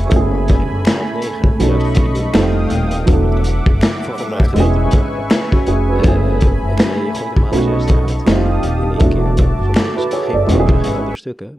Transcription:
Already playing: G#3 B3 C#4 E4 G#4 B4 E5 G#5 C#6
0.10 F#1 A3 B3 C#4 G#5 B5, kick, closed hi-hat
0.14 E4 G#4
0.48 kick, closed hi-hat
0.70 F#1
0.85 finger snap, snare, closed hi-hat
0.87 finger snap
1.22 closed hi-hat
1.44 G#1, kick
1.59 B1 F#3 B3 C#4 D#4 A4 D#5 B5 C#6, closed hi-hat
1.95 kick, closed hi-hat
2.15 closed hi-hat
2.33 F1 G3 C4 D#4 F4 A4 F5 G5 D#6, finger snap, snare, closed hi-hat
2.70 D#1, closed hi-hat
2.91 closed hi-hat
3.06 E1 F#3 B3 D4 E5 F#5 D6, kick, closed hi-hat
3.10 E4 A4
3.44 closed hi-hat
3.66 F#1, kick
3.81 finger snap, snare, closed hi-hat
3.83 finger snap
4.18 closed hi-hat
4.40 F#1, kick
4.54 E1 G#3 B3 C#4 B4 G#5 C#6, closed hi-hat
4.59 D4 G#4
4.65 E4
4.91 G#1, kick, closed hi-hat
5.30 finger snap, snare, closed hi-hat
5.52 C#4 F#4, kick
5.67 F1 C#4 G#4, closed hi-hat
5.90 F#4 B4
6.02 F#1 A3 B3 C#4 B5, kick, closed hi-hat
6.07 E4 G#4
6.41 kick, closed hi-hat
6.63 F#1
6.78 finger snap, snare, closed hi-hat
6.80 finger snap
7.15 closed hi-hat
7.36 G#1, kick
7.51 B1 A3 B3 C#4 D#4 F#4 A4 D#5 C#6, closed hi-hat
7.88 kick, closed hi-hat
8.08 closed hi-hat
8.26 F1 G3 A3 C4 D#4 E4 G4 F5 A5 D#6, finger snap, snare, closed hi-hat
8.35 F4
8.63 D#1, closed hi-hat
8.98 E1 A3 B3 D4 F#4 E5 A5 D6, kick, closed hi-hat
9.03 E4 F#4
9.37 kick, closed hi-hat
9.59 F#1
9.74 E4 A4, finger snap, snare, closed hi-hat
9.77 finger snap
9.97 F#4 B4
10.11 G#4 C#5, closed hi-hat
10.33 F#1 A4 D5
10.47 E1 G#3 B3 C#4 B4 G#5 C#6, closed hi-hat
10.52 E4 G4
10.60 G#4
10.69 kick
10.84 G#1, closed hi-hat

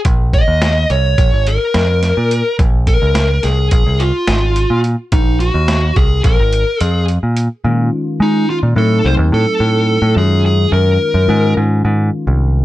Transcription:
0.05 A#1, kick, closed hi-hat
0.33 D#5, kick, closed hi-hat
0.48 D#2
0.62 snare, closed hi-hat
0.90 C2 C#5, closed hi-hat
1.18 A#1, kick, closed hi-hat
1.33 G#1
1.47 A#4, closed hi-hat
1.74 F2, snare, closed hi-hat
2.03 snare, closed hi-hat
2.17 A#2
2.31 closed hi-hat
2.59 A#1, kick, closed hi-hat
2.87 A#4, kick, closed hi-hat
3.02 C#2
3.15 snare, closed hi-hat
3.43 C2 G#4, snare, closed hi-hat
3.71 A#1, kick, closed hi-hat
3.86 C2
4.00 F4, closed hi-hat
4.28 G#1, snare, closed hi-hat
4.56 closed hi-hat
4.70 A#2
4.84 closed hi-hat
5.12 A#1 D#4, kick, closed hi-hat
5.40 F#4, closed hi-hat
5.54 D#2
5.68 snare, closed hi-hat
5.96 C2 G#4, kick, closed hi-hat
6.24 A#1 A#4, kick, closed hi-hat
6.39 G#1
6.53 closed hi-hat
6.81 F2 G#4, closed hi-hat
7.08 closed hi-hat
7.23 A#2
7.37 closed hi-hat
7.64 A#2 D#3 G#3 C#4 F4
8.20 G#3 D#4
8.50 F4
8.63 A#2
8.76 A2 F#3 A3 C4 D#4 A4
9.05 C2 C5
9.19 D#2
9.32 A2 A4
9.60 A2
10.02 A2
10.15 F#2 D#3 G#3 C#4 F4 G#4
10.46 G#4
10.72 F#2 A#4
11.14 F#2
11.28 G#2 D#3 G#3 C#4 F4
11.57 G#2
11.85 G#2
12.27 C2

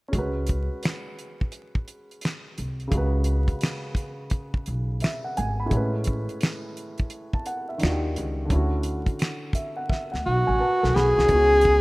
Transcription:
0.08 G#3 C#4
0.13 C#2 F#4, kick, closed hi-hat
0.18 B4
0.47 kick, closed hi-hat
0.83 finger snap, snare, closed hi-hat
1.19 closed hi-hat
1.41 kick
1.52 closed hi-hat
1.75 kick
1.88 closed hi-hat
2.11 closed hi-hat
2.21 finger snap, snare, closed hi-hat
2.58 C2, closed hi-hat
2.80 closed hi-hat
2.88 C#3 G#3
2.92 C#2 F#4, kick, closed hi-hat
2.97 B4
3.24 closed hi-hat
3.48 kick, closed hi-hat
3.61 finger snap, snare, closed hi-hat
3.95 kick, closed hi-hat
4.30 kick, closed hi-hat
4.54 kick
4.66 B1, closed hi-hat
5.00 E5, finger snap, snare, closed hi-hat
5.24 F#5
5.37 G#1 G#5, closed hi-hat
5.60 B5
5.66 A2 G#3
5.71 A1 C#4, kick, closed hi-hat
5.76 B4
6.04 kick, closed hi-hat
6.29 closed hi-hat
6.41 finger snap, snare, closed hi-hat
6.77 closed hi-hat
6.98 kick, closed hi-hat
7.10 closed hi-hat
7.33 A5, kick
7.46 F#5, closed hi-hat
7.69 E5
7.78 D#3 D4 F4, closed hi-hat
7.83 D#2 F#4, finger snap, snare
7.90 G4
8.16 C#2, closed hi-hat
8.45 D3 C#4
8.50 D2 E4, kick, closed hi-hat
8.56 F#4
8.83 closed hi-hat
9.06 kick, closed hi-hat
9.19 finger snap, snare, closed hi-hat
9.53 E5, kick, closed hi-hat
9.77 F#5
9.89 E5, kick, snare
10.12 D2 F#5, snare
10.26 B1 F#4
10.47 A1 G#5
10.60 B4 A5
10.82 B1 A4, snare
10.95 B1 F#4 G#4 B5, snare
11.17 C2 E4, snare
11.25 G#3 C#4, kick, closed hi-hat
11.30 C#2 B3
11.35 F#4
11.61 kick, closed hi-hat

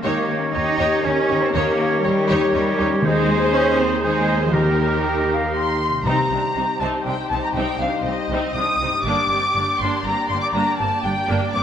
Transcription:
Already playing: A#3 C#4 A#4
0.03 D#2 D#3 A#3 D#4 G4 C#5 D#5
0.20 A#3
0.38 C#4
0.53 D#2 D#4 G4 C#5 D#5
0.71 G4
0.78 D#2 D#4 G4 C#5
0.88 D#4
1.03 D#2 C#4 D#4 G4 A#4 C#5 D#5
1.21 A#3
1.29 D#2 D#4 G4 C#5
1.38 C#4
1.42 C4
1.54 D#2 D#3 A#3 D#4 G4 C#5 D#5
1.70 A#3
1.87 C#4
2.03 D#2 G3 D#4 G4 C#5 D#5
2.21 G4
2.28 D#2 D#4 G4 C#5
2.37 D#4
2.53 D#2 G3 C#4 D#4 G4 C#5 D#5
2.70 A#3
2.78 D#2 D#4 G4 C#5
2.87 C#4
3.02 D#2 D#3 G#3 D#4 G#4 C5 D#5
3.20 C4
3.37 D#4
3.54 C#4 G#4
3.70 C5
3.80 C4
3.87 G#4
4.02 G#3 D#4 G#4 C5 D#5
4.36 D#4
4.44 F3
4.52 D#3 D#4 G4 A#4 D#5
4.87 D#4
5.05 G4 G5
5.22 A#4
5.33 F5
5.39 G4
5.54 D#4 C6
5.73 A#3
5.88 C3 D#4
5.92 C4
5.97 D#4
6.01 C2 C3 G3 G4
6.05 C3 C4 D#4 G4 C5 A#5
6.30 C2 C3 C4 D4
6.56 C2 C3 C4 D#4
6.80 C2 C3 C4 D#4 A5
7.05 C2 C3 C4 D4 G5
7.29 C2 C3 C4 D#4 A5
7.43 A#5
7.53 C2 C3 C4 D#4 G5
7.80 C2 C3 C4 D4 F5
8.03 C2 C3 D#5
8.07 C4 D#4
8.29 C2 C3 C4 D#4
8.54 C2 C3 C4 D4 D#6
8.78 C2 C3
8.83 C4 D#4
8.87 G2
8.92 A#3
8.97 D4
9.01 G1 G4 D5 D6
9.06 G2 A#3 D4 G4 D6
9.29 G1 G2 A#3 C4
9.54 G1 G2 A#3 D4
9.79 G1 G2 A#3 D4 C6
10.04 G1 G2 A#3 C4 A#5
10.29 G1 G2 A#3 D4 C6
10.41 D6
10.52 G1 G2 A#3 D4 A#5
10.78 G1 G2 A#3 C4 A5
11.03 G1 G2 A#3 D4 G5
11.28 G1 G2 A#3 D4
11.53 G1 G2 A#3 C4 D6

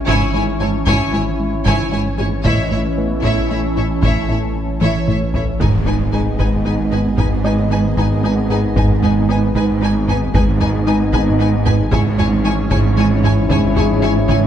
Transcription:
Already playing: G#1 E3 G#3 C#4 E4 C#5
0.07 G#1 G#2 C#3 E4 C#5 G#5, taiko
0.34 G#1 G#2 G#3 E4 C#5 G#5
0.60 G#1 G#2 G#3 E4 C#5 G#5 A5
0.86 G#1 G#2 C#3 E4 C#5 G#5, taiko
1.13 G#1 G#2 G#3 E4 C#5 G#5
1.40 G#3
1.65 G#1 G#2 C#3 E4 C#5 G#5, taiko
1.92 G#1 G#2 G#3 E4 C#5 G#5
2.18 G#1 G#2 G#3 E4 C#5 G#5
2.44 A1 A2 A3 C#4 E4 A4 C#5 D#5 E5, taiko
2.71 A1 A2 A3 E4 C#5 E5
2.98 A3 B3 B4
3.24 A1 A2 A3 E4 C#5 E5, taiko
3.50 A1 A2 A3 E4 C#5 E5
3.76 A1 A2 A3 E4 C#5 E5
4.02 A1 A2 A3 E4 C#5 E5, taiko
4.29 A1 A2 A3 E4 A4 C#5 E5
4.56 A3
4.81 A1 A2 A3 E4 C#5 E5, taiko high
5.08 A1 A2 A3 E4 C#5 E5, taiko mid
5.34 A1 A2 A3 E4 C#5 E5, taiko low
5.60 G#1 G#2 D#3 G#3 B3 D#4 G#4 B4 D#5 G#5, taiko, impact
5.86 G#3 D#4 B4 G#5
6.12 G#3 D#4 G#4 B4 G#5
6.39 G#1 G#2 G#3 D#4 B4 G#5, taiko
6.65 G#3 D#4 B4 G#5
6.91 G#2 D#4 B4 G#5
7.17 G#1 G#2 G#3 D#4 B4 G#5, taiko
7.44 G#3 D#4 B4 D#5 G#5
7.70 G#3 D#4 B4 G#5
7.97 G#1 G#2 G#3 D#4 B4 G#5, taiko
8.23 G#3 D#4 B4 G#5
8.50 G#2 D#4 G#4 B4 G#5
8.76 G#1 G#2 G#3 D#4 B4 G#5, taiko
9.02 G#3 D#4 B4 G#5, taiko low-mid
9.29 G#3 D#4 B4 G#5
9.55 G#1 G#2 G#3 D#4 B4 G#5, taiko
9.81 G#3 D#4 B4 G#5
10.08 G#2 D#4 B4 G#5, taiko low-mid
10.34 G#1 G#2 D#3 G#3 B3 D#4 G#4 B4 D#5 G#5, taiko
10.60 G#3 D#4 B4 G#5, taiko low-mid
10.87 G#3 D#4 B4 G#5
11.12 G#1 G#2 G#3 D#4 B4 G#5, taiko
11.39 G#3 D#4 B4 G#5
11.66 G#2 D#4 B4 G#5, taiko low-mid
11.92 G#1 G#2 C#3 E3 C#4 E4 C#5 G#5, taiko
12.18 G#3 E4 C#5 G#5, taiko low-mid
12.44 G#3 E4 C#5 G#5
12.70 G#1 G#2 C#3 E4 C#5 G#5, taiko
12.97 G#3 E4 C#5 G#5
13.23 G#2 E4 C#5 G#5, taiko low-mid
13.50 G#1 G#2 C#3 E4 C#5 G#5, taiko
13.76 G#3 E4 G#4 C#5 G#5, taiko low-mid
14.02 G#3 E4 C#5 G#5
14.28 G#1 G#2 C#3 E4 C#5 G#5, taiko

